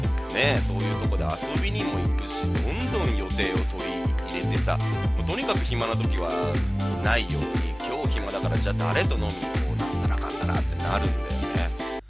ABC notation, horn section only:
X:1
M:4/4
L:1/16
Q:1/4=120
K:Am
V:1 name="Horn section"
z6 z G z8 | z2 A z4 d3 z6 | z6 z G z8 | z2 A3 z8 z3 |
z6 z G z8 | z2 A z4 d3 z6 |]